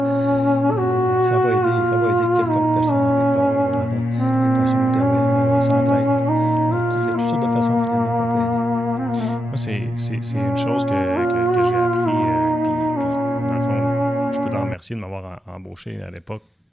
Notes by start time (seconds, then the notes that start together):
Already playing: A#2 C#4
0.71 A4
0.78 F#4
1.65 F4
2.49 D#4
2.91 C#4
4.18 C4
5.01 C#4
6.29 D#4
6.73 F4
7.16 A#3
8.98 C4
9.08 A#3
9.18 A3
9.27 A#3
10.28 A#2 C#4
11.17 F4
12.07 D#4
12.96 C#4
13.39 C#4